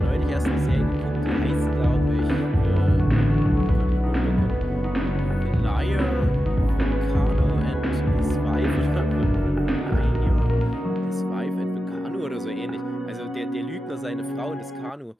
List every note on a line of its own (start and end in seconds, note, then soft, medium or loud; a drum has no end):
0.00 0.30 D2 medium
0.00 3.69 D3 medium
0.00 0.22 B3 medium
0.00 0.80 D4 medium
0.00 1.47 F#4 medium
0.00 0.69 B4 medium
0.00 1.47 G#5 medium
0.06 3.69 A4 medium
0.06 closed hi-hat medium
0.17 3.69 D4 medium
0.17 3.69 E4 medium
0.23 0.34 B3 medium
0.23 closed hi-hat soft
0.34 1.34 D2 loud
0.34 1.03 B3 medium
0.46 snare loud
0.46 closed hi-hat medium
0.69 1.49 B4 medium
0.69 kick loud
0.75 closed hi-hat medium
0.79 1.61 D4 medium
0.79 6.28 F#5 medium
0.79 cross-stick soft
0.92 closed hi-hat soft
0.94 closed hi-hat soft
0.97 closed hi-hat soft
0.99 closed hi-hat soft
1.01 1.15 B3 medium
1.01 closed hi-hat medium
1.15 1.84 B3 medium
1.15 closed hi-hat soft
1.27 snare medium
1.29 snare medium
1.32 snare medium
1.35 2.38 D2 medium
1.35 snare loud
1.35 closed hi-hat medium
1.50 2.30 B4 medium
1.50 closed hi-hat medium
1.61 2.42 D4 medium
1.67 cross-stick medium
1.73 closed hi-hat medium
1.84 1.96 B3 medium
1.84 kick loud
1.84 closed hi-hat medium
1.96 2.65 B3 medium
2.07 closed hi-hat soft
2.15 cross-stick medium
2.15 closed hi-hat soft
2.23 closed hi-hat soft
2.30 3.69 B4 medium
2.30 snare loud
2.30 closed hi-hat medium
2.42 4.10 D4 medium
2.54 3.01 F#2 loud
2.54 kick loud
2.65 2.76 B3 medium
2.65 closed hi-hat soft
2.77 3.22 B3 medium
2.77 closed hi-hat medium
2.88 kick loud
3.00 3.42 A1 medium
3.00 3.11 F#4 medium
3.00 closed hi-hat soft
3.11 3.34 F#4 medium
3.11 snare loud
3.11 closed hi-hat soft
3.14 snare medium
3.17 snare medium
3.20 4.26 B3 medium
3.20 snare medium
3.20 closed hi-hat medium
3.34 5.78 F#4 medium
3.34 closed hi-hat soft
3.38 closed hi-hat soft
3.42 3.64 D2 loud
3.42 3.56 F#3 medium
3.42 kick loud
3.42 closed hi-hat soft
3.57 3.74 F#3 medium
3.57 closed hi-hat soft
3.60 closed hi-hat soft
3.63 closed hi-hat soft
3.66 closed hi-hat soft
3.69 4.45 B1 loud
3.69 5.54 B2 medium
3.69 6.28 B3 medium
3.69 4.49 B4 medium
3.69 kick loud
3.69 closed hi-hat medium
3.80 closed hi-hat medium
3.85 14.90 F#4 medium
3.85 6.27 C#5 medium
3.92 closed hi-hat soft
4.04 4.84 D#4 medium
4.15 snare loud
4.15 closed hi-hat medium
4.27 4.38 B3 medium
4.38 5.07 B3 medium
4.38 kick loud
4.50 5.30 B4 medium
4.50 cross-stick soft
4.50 closed hi-hat medium
4.61 5.55 F#1 medium
4.61 closed hi-hat medium
4.84 5.65 D#4 medium
4.84 closed hi-hat soft
4.96 snare loud
4.96 closed hi-hat medium
5.07 5.19 B3 medium
5.07 closed hi-hat medium
5.19 5.88 B3 medium
5.19 closed hi-hat medium
5.30 6.11 B4 medium
5.30 cross-stick medium
5.42 closed hi-hat soft
5.54 6.42 C#2 medium
5.54 7.38 C#3 medium
5.54 kick loud
5.54 closed hi-hat medium
5.59 closed hi-hat soft
5.65 7.38 C#4 medium
5.65 6.45 D#4 medium
5.65 8.12 G#5 medium
5.77 closed hi-hat soft
5.84 7.38 G#4 medium
5.88 5.99 B3 medium
6.00 6.69 B3 medium
6.00 snare loud
6.00 closed hi-hat soft
6.02 closed hi-hat soft
6.04 closed hi-hat soft
6.07 closed hi-hat soft
6.09 6.92 B4 medium
6.09 closed hi-hat medium
6.23 kick loud
6.34 closed hi-hat soft
6.46 7.40 G#1 loud
6.46 7.26 D#4 medium
6.46 closed hi-hat medium
6.57 kick loud
6.69 6.80 B3 medium
6.69 closed hi-hat soft
6.81 7.49 B3 medium
6.81 snare loud
6.81 closed hi-hat soft
6.92 7.72 B4 medium
6.92 closed hi-hat medium
7.04 closed hi-hat medium
7.15 kick loud
7.27 8.13 D#4 medium
7.27 closed hi-hat soft
7.30 closed hi-hat soft
7.32 closed hi-hat soft
7.35 closed hi-hat soft
7.38 7.68 D2 medium
7.38 9.23 D3 medium
7.38 kick loud
7.38 closed hi-hat medium
7.42 9.23 D4 medium
7.48 7.61 B3 medium
7.48 9.23 A4 medium
7.48 closed hi-hat medium
7.61 8.30 B3 medium
7.61 closed hi-hat soft
7.73 8.72 D2 loud
7.73 8.53 B4 medium
7.79 9.23 E5 medium
7.84 snare loud
7.84 closed hi-hat medium
8.07 8.88 D4 medium
8.07 kick loud
8.19 cross-stick soft
8.19 closed hi-hat medium
8.30 8.42 B3 medium
8.30 closed hi-hat medium
8.42 9.11 B3 medium
8.54 9.29 B4 medium
8.54 closed hi-hat soft
8.65 snare loud
8.65 closed hi-hat soft
8.68 snare medium
8.71 snare medium
8.74 9.24 D2 medium
8.74 snare medium
8.74 closed hi-hat medium
8.88 9.75 D4 medium
8.94 closed hi-hat medium
9.00 cross-stick medium
9.11 9.29 B3 medium
9.11 closed hi-hat soft
9.23 9.76 F#1 medium
9.23 9.92 A#3 medium
9.23 14.77 C#4 medium
9.23 kick loud
9.23 closed hi-hat medium
9.34 10.15 A#4 medium
9.34 closed hi-hat medium
9.57 11.81 A#4 medium
9.57 cross-stick medium
9.69 10.72 D#4 medium
9.69 snare loud
9.69 closed hi-hat medium
9.80 cross-stick soft
9.83 cross-stick soft
9.86 cross-stick soft
9.89 10.61 A#1 loud
9.89 10.03 A#3 medium
9.89 kick loud
9.89 cross-stick soft
9.92 cross-stick medium
9.95 cross-stick soft
9.98 cross-stick medium
10.01 10.38 A#3 medium
10.01 cross-stick medium
10.01 closed hi-hat medium
10.15 10.49 A#4 medium
10.15 closed hi-hat medium
10.27 kick loud
10.38 10.61 A#3 medium
10.38 closed hi-hat soft
10.42 closed hi-hat soft
10.46 12.62 A#4 loud
10.46 closed hi-hat soft
10.50 closed hi-hat medium
10.54 closed hi-hat soft
10.57 closed hi-hat soft
10.61 13.83 A#3 medium
10.61 closed hi-hat medium
10.73 13.43 D#4 medium
10.73 closed hi-hat medium
10.84 11.12 F#3 medium
10.96 closed hi-hat medium
11.07 12.92 B2 medium
11.25 13.66 B3 medium
11.66 13.66 F#5 medium
11.88 cross-stick soft
11.91 cross-stick soft
11.93 cross-stick soft
11.95 cross-stick soft
11.97 cross-stick soft
12.69 cross-stick medium
12.92 14.77 C#3 medium
13.16 14.77 G#4 medium
13.42 14.90 G#5 medium
14.77 14.90 D3 medium
14.85 14.90 F#5 medium